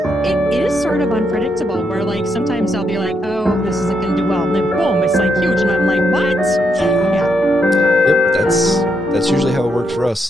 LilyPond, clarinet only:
\new Staff \with { instrumentName = "Clarinet" } { \time 4/4 \key d \phrygian \tempo 4 = 71 d''4 bes'4 a'4. r8 | a'4. d''8 c''4. ees''8 | d''4 c''4 bes'4. r8 | }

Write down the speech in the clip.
it is sort of unpredictable. Where like sometimes I'll be like, "Oh, this isn't going to do well," and then boom, it's like huge, and I'm like, "What?" Yeah. Yeah, Yep, that's that's usually how it works for us.